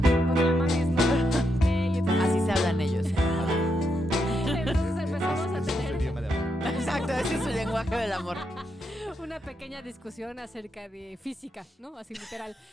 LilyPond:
<<
  \new Staff \with { instrumentName = "Tine electric piano" } { \time 5/8 \key e \dorian \tempo 4 = 96 e'4 d'8 e'4 | e'4 fis'8 a'4 | e'4 d'8 e'4 | e'4 fis'8 a'4 |
e'4 d'8 e'4 | e'4 fis'8 a'4 | e'4 d'8 e'4 | e'4 fis'8 a'4 | }
  \new Staff \with { instrumentName = "Hollow-body jazz guitar" } { \time 5/8 \key e \dorian <b e' g' b'>8 <b e' g' b'>4 <b e' g' b'>4 | r8. <a cis' fis' a'>4.~ <a cis' fis' a'>16 | <g b e' g'>8 <g b e' a'>4 <g b e' g'>4 | r8. <fis a cis' fis'>4.~ <fis a cis' fis'>16 |
<g b e' g'>8 <g b e' g'>4 <g b e' g'>4 | r8. <fis a cis' fis'>4.~ <fis a cis' fis'>16 | <g b e' g'>8 <g b e' g'>4 <g b e' a'>4 | r8. <fis a cis' fis'>4.~ <fis a cis' fis'>16 | }
  \new Staff \with { instrumentName = "Fretless electric bass" } { \clef bass \time 5/8 \key e \dorian e,4. b,,4 | fis,4. fis,4 | e,4. b,,4 | fis,4. cis,4 |
e,4. b,,4 | fis,4. cis,4 | e,4. b,,4 | fis,4. cis,4 | }
  \new DrumStaff \with { instrumentName = "Drums" } \drummode { \time 5/8 <hh bd>8 hh8 <hh sn>8 <hh sn>8 <hh sn>8 | <hh bd>8 hh8 hh8 <hh sn>8 hh8 | <hh bd>8 hh8 hh8 <hh sn>8 hh8 | <hh bd>8 hh8 hh8 <hh sn>8 <hh bd>8 |
<hh bd>8 hh8 hh8 <hh sn>8 hh8 | <hh bd>8 hh8 hh8 <hh sn>8 <hh sn>8 | <hh bd>8 hh8 hh8 <hh sn>8 hh8 | <hh bd>8 hh8 hh8 <hh sn>8 <hh bd>8 | }
>>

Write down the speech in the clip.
no te la mames, ¿no? Eh, y entonces, Así se hablan ellos. ¿eh? Ajá. entonces Es- empezamos es, a es nuestro tener idioma de amor. Exacto, ese es su lenguaje del amor. una pequeña discusión acerca de física, ¿no? Así literal.